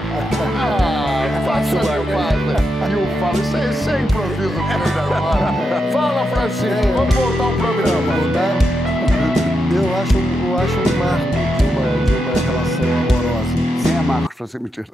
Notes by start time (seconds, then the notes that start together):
0.02 A1 A2 E3 A3
0.30 C#2 A2 E3 A3 E4 A4, snare, open hi-hat
0.57 G4 B4
0.78 D2 D3 A3 D4 D5, kick
0.83 B4
1.06 D2 D3 A3 D4 A4 E5, open hi-hat
1.54 D2 D3 A3 D4
1.82 D2 D3 A3 D4, snare, open hi-hat
2.07 B4 D5
2.29 D2 D3 A3 D4 G4, kick
2.33 B4
2.57 D2 D3 A3 D4 A4 D5, kick, open hi-hat
3.04 D2 D3 A3 D4
3.32 D2 D3 A3 D4, snare, open hi-hat
3.80 F#1 D3 A3 D4
4.08 G1 G2 D3 G3, kick, open hi-hat
4.55 G1 G2 D3 G3
4.60 G5 B5
4.83 G1 G2 D3 G3 B5 D6, snare, open hi-hat
5.09 G5 B5
5.31 C#2 G2 D3 G3 A5, kick
5.36 F#5
5.58 B2 F#3 B3 B4 D#5
6.08 B2 F#3 B3
6.35 B2 F#3 B3, kick
6.59 mid tom
6.82 B2 F#3 B3, kick
6.97 floor tom
7.09 E1 E2 B2 G4, kick, crash
7.59 E2 B2 A4, crash
7.84 E2 C#3, snare, crash
8.11 B4
8.33 E2 B2 D5, crash
8.60 E1 E2 B2, kick, crash
8.86 E5, snare
9.08 B1 E2 B2, kick, crash
9.12 E5
9.35 E2 C#3, snare, crash
9.83 E2 B2, crash
10.09 E1 E2 B2, kick, crash
10.58 E1 E2 B2 A4, crash
10.84 E1 E2 C#3 B4, snare, crash
11.13 D5
11.32 E1 E2 B2, crash
11.37 E5
11.59 D2 E2 B2 D5, kick, crash
11.83 B4
12.07 E2 B2, kick, crash
12.34 E1 E2 C#3, snare, crash
12.81 E2 B2, crash
13.09 E1 E2 B2, kick, crash
13.56 E2 B2, crash
13.83 E2 C#3, snare, crash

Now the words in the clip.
Ah, faça meu padre. E o fala, isso é, isso é improviso teu de agora. Fala, Francisco, vamos voltar ao programa. Vamos voltar? Eu acho um, eu acho um marco de uma, de uma relação amorosa. Quem é Marcos, pra ser mentira?